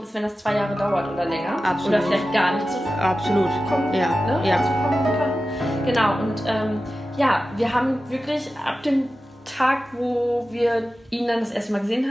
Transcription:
0.46 0.87 C#1 soft
0.46 0.87 C#2 soft
0.46 0.77 E6 medium
0.77 0.88 D#6 medium
0.88 1.27 G#3 soft
0.88 1.27 C#4 soft
0.88 1.27 G#4 soft
0.88 1.30 C#6 medium
1.29 1.66 G#3 soft
1.29 1.66 C#4 soft
1.29 1.66 G#4 soft
1.29 1.50 B5 medium
1.48 1.69 C#6 medium
1.68 2.07 F#1 soft
1.68 2.07 F#2 soft
1.68 1.98 A5 medium
1.97 2.08 B5 medium
2.07 2.43 F#3 soft
2.07 2.44 C#4 soft
2.07 2.44 A4 soft
2.07 2.27 C#6 medium
2.27 2.47 A5 medium
2.47 2.83 F#3 soft
2.47 2.84 C#4 soft
2.47 2.84 A4 soft
2.47 2.67 G#5 medium
2.67 2.87 F#5 medium
2.85 3.24 G#1 medium
2.85 3.24 G#2 medium
2.85 3.05 A5 medium
3.04 3.25 G#5 medium
3.24 3.64 F#3 soft
3.24 3.64 C4 soft
3.24 3.65 A4 soft
3.24 3.46 F#5 medium
3.46 3.68 A5 medium
3.68 4.09 F#3 soft
3.68 4.09 C4 soft
3.68 4.09 A4 medium
3.68 4.01 F#5 medium
4.00 4.12 G#5 medium
4.11 4.56 G#1 medium
4.11 4.56 G#2 medium
4.11 4.45 A5 medium
4.45 4.57 G#5 medium
4.57 5.03 F#3 medium
4.57 5.03 C4 medium
4.57 5.03 A4 medium
4.57 4.93 F#5 loud
4.92 5.06 E5 medium
5.05 5.56 F#3 soft
5.05 5.56 C4 medium
5.05 5.57 A4 medium
5.05 5.60 D#5 medium
5.59 9.62 C#2 medium
5.59 9.62 G#2 soft
5.59 9.63 E3 medium
5.59 9.64 G#3 soft
5.59 9.64 C#4 medium
5.59 9.64 E4 soft
5.59 9.63 E5 medium

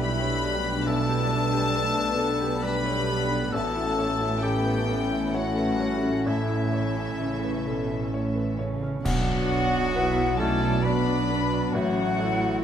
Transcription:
0.00 0.82 B1 medium
0.00 3.50 B1 medium
0.00 3.50 B2 medium
0.00 1.76 G3 medium
0.00 3.37 A3 medium
0.00 3.37 D4 medium
0.00 0.42 E4 medium
0.00 0.87 G4 medium
0.00 0.89 G4 medium
0.00 0.90 A4 medium
0.00 0.89 B4 medium
0.00 0.89 B4 soft
0.00 0.43 D5 medium
0.00 0.85 B5 loud
0.20 0.42 C#5 soft
0.43 2.64 D4 medium
0.43 0.78 D5 medium
0.64 1.00 D4 medium
0.86 3.49 B1 medium
0.86 1.31 E4 medium
0.86 2.65 A4 loud
0.86 2.60 B4 medium
0.86 2.64 A5 loud
1.09 1.45 G4 medium
1.30 2.63 D4 medium
1.30 1.66 D5 medium
1.53 1.88 G4 medium
1.75 2.19 A3 medium
1.75 2.10 A4 medium
1.96 2.19 B4 soft
2.19 2.63 B3 medium
2.19 2.54 A4 medium
2.41 2.77 G4 medium
2.62 3.54 G3 medium
2.62 4.43 B3 medium
2.62 3.51 G4 medium
2.62 3.07 B4 medium
2.62 3.54 B4 medium
2.62 2.99 D5 medium
2.62 3.53 B5 loud
2.86 3.08 C#5 medium
3.08 3.52 A4 medium
3.08 3.44 D5 medium
3.32 3.54 D4 medium
3.53 8.80 A1 medium
3.53 6.23 A1 medium
3.53 7.06 A2 medium
3.53 8.68 A3 medium
3.53 3.97 A3 medium
3.53 8.72 C#4 medium
3.53 4.41 F#4 medium
3.53 4.42 A4 medium
3.53 6.22 A4 medium
3.53 4.41 A5 loud
3.76 4.12 E4 medium
3.98 4.42 A3 medium
3.98 4.34 C#5 soft
4.21 4.57 E4 medium
4.42 5.35 B3 medium
4.42 4.88 E4 medium
4.42 5.04 G4 medium
4.42 4.79 A4 medium
4.42 5.34 G5 medium
4.66 4.88 B4 soft
4.89 6.24 E4 medium
4.89 5.25 A4 medium
5.11 5.48 E4 soft
5.33 5.80 A3 medium
5.33 6.26 C#4 medium
5.33 6.27 F#4 medium
5.33 5.71 C#5 medium
5.33 6.26 F#5 medium
5.57 5.80 B4 soft
5.80 6.27 G3 medium
5.80 6.17 C#5 medium
6.03 6.40 C#4 soft
6.26 9.00 A1 medium
6.26 8.80 A3 medium
6.26 8.80 C#4 medium
6.26 8.58 E4 medium
6.26 8.80 A4 medium
6.26 8.55 E5 medium
6.50 6.87 E4 soft
6.73 7.10 C#5 soft
6.96 7.34 E4 soft
7.20 7.63 C#3 medium
7.20 7.57 A4 soft
7.44 7.67 B4 soft
7.66 8.13 B2 medium
7.66 8.03 A4 soft
7.90 8.27 E4 soft
8.12 8.59 A2 medium
8.12 8.50 C#5 soft
8.35 8.59 B4 soft
8.59 9.05 C#3 medium
8.59 8.96 C#5 soft
8.82 9.05 C#4 soft
9.03 11.70 B1 medium
9.03 11.70 B2 medium
9.03 10.35 F#3 medium
9.03 12.59 F#3 medium
9.03 10.41 B3 medium
9.03 9.91 D4 medium
9.03 10.41 F#4 loud
9.03 10.39 F#5 loud
9.03 9.90 F#5 medium
9.03 10.36 F#5 loud
9.03 concert bass drum medium
9.03 crash medium
9.50 10.22 F#4 medium
9.95 10.67 B3 medium
9.95 10.83 E4 medium
9.95 10.39 E5 medium
10.38 10.84 A3 medium
10.38 10.84 C#4 loud
10.38 11.12 F#4 medium
10.38 10.85 A4 loud
10.38 11.72 D5 medium
10.38 10.84 A5 medium
10.82 11.72 B3 medium
10.82 11.56 D4 medium
10.82 11.76 D4 medium
10.82 11.74 D4 medium
10.82 11.73 B4 medium
10.82 11.74 B5 medium
10.82 11.73 B5 medium
11.30 11.74 B3 medium
11.73 12.63 A1 medium
11.73 12.63 A2 medium
11.73 12.63 F#3 medium
11.73 12.63 A3 medium
11.73 12.19 C#4 medium
11.73 12.61 F#4 medium
11.73 12.63 C#5 medium
11.73 12.61 F#5 medium
12.19 12.63 E4 medium
12.19 12.63 A4 medium

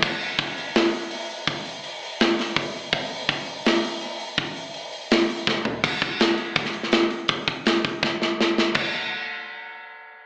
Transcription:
0.02 kick loud
0.02 crash loud
0.20 open hi-hat medium
0.39 kick medium
0.39 open hi-hat loud
0.57 open hi-hat medium
0.75 snare loud
0.75 open hi-hat medium
0.93 open hi-hat medium
1.11 open hi-hat loud
1.29 open hi-hat medium
1.47 kick loud
1.47 open hi-hat medium
1.65 open hi-hat medium
1.84 open hi-hat loud
2.03 open hi-hat medium
2.20 snare loud
2.20 open hi-hat medium
2.39 snare soft
2.39 open hi-hat medium
2.56 kick loud
2.56 open hi-hat loud
2.75 open hi-hat medium
2.93 kick loud
2.93 open hi-hat loud
3.11 open hi-hat medium
3.29 kick medium
3.29 open hi-hat medium
3.47 open hi-hat medium
3.66 snare loud
3.66 open hi-hat loud
3.84 open hi-hat medium
4.01 open hi-hat loud
4.20 open hi-hat medium
4.37 kick loud
4.37 open hi-hat medium
4.56 open hi-hat medium
4.74 open hi-hat medium
4.92 open hi-hat medium
5.11 snare loud
5.11 open hi-hat loud
5.29 open hi-hat medium
5.47 kick loud
5.47 snare medium
5.65 floor tom loud
5.84 kick loud
5.84 crash loud
6.02 kick medium
6.02 open hi-hat medium
6.20 snare loud
6.20 open hi-hat medium
6.38 open hi-hat medium
6.56 kick loud
6.56 open hi-hat medium
6.65 snare soft
6.74 open hi-hat medium
6.83 snare soft
6.92 snare loud
6.92 open hi-hat medium
7.10 open hi-hat medium
7.28 kick loud
7.28 open hi-hat medium
7.48 kick medium
7.48 open hi-hat medium
7.66 snare loud
7.66 open hi-hat medium
7.85 kick medium
7.85 open hi-hat medium
8.03 kick loud
8.03 snare medium
8.22 snare medium
8.41 snare medium
8.58 snare medium
8.75 kick loud
8.75 crash medium

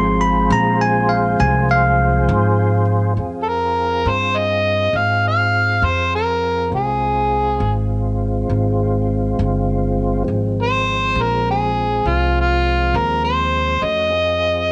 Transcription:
0.00 0.47 G#1 medium
0.00 3.12 F3 medium
0.00 3.13 G#3 soft
0.00 3.13 C4 soft
0.00 3.13 F4 medium
0.00 3.13 G#4 medium
0.00 3.14 C5 medium
0.00 0.21 C6 medium
0.21 0.50 B5 medium
0.50 1.36 A#1 medium
0.50 0.80 A#5 medium
0.81 1.09 G#5 medium
1.09 1.38 F5 medium
1.40 2.25 C2 loud
1.40 1.68 G#5 medium
1.71 2.84 F5 medium
2.29 3.14 G#2 loud
3.17 4.03 F2 medium
3.17 6.68 C4 medium
3.17 6.69 F4 soft
3.17 6.69 G#4 medium
3.43 3.50 A4 medium
3.48 4.10 A#4 medium
4.05 4.91 G2 medium
4.05 4.38 C5 medium
4.37 4.98 D#5 loud
4.93 5.80 G#2 medium
4.93 5.25 F5 medium
5.28 5.86 F5 medium
5.82 6.69 F2 medium
5.82 6.13 C5 medium
6.15 6.69 A#4 medium
6.70 7.58 C2 medium
6.70 10.23 G#3 medium
6.70 10.23 C4 medium
6.70 10.23 F4 medium
6.75 7.88 G#4 medium
7.60 8.47 G#1 medium
8.50 9.36 G#1 medium
9.39 10.25 G1 medium
10.24 11.14 G#1 medium
10.24 13.78 F3 medium
10.24 13.79 G#3 medium
10.24 13.78 C4 medium
10.63 11.24 C5 medium
11.15 12.02 A#1 medium
11.22 11.49 A#4 medium
11.51 12.09 G#4 medium
12.05 12.92 C2 medium
12.05 12.37 F4 medium
12.41 12.99 F4 medium
12.94 13.81 D#2 medium
12.94 13.24 A#4 medium
13.25 13.85 C5 medium
13.82 14.69 F2 medium
13.82 14.12 A3 medium
13.82 14.13 C#4 medium
13.82 14.13 F#4 medium
13.82 14.71 D#5 medium
14.08 14.71 C4 medium
14.08 14.71 F4 medium
14.08 14.71 G#4 medium

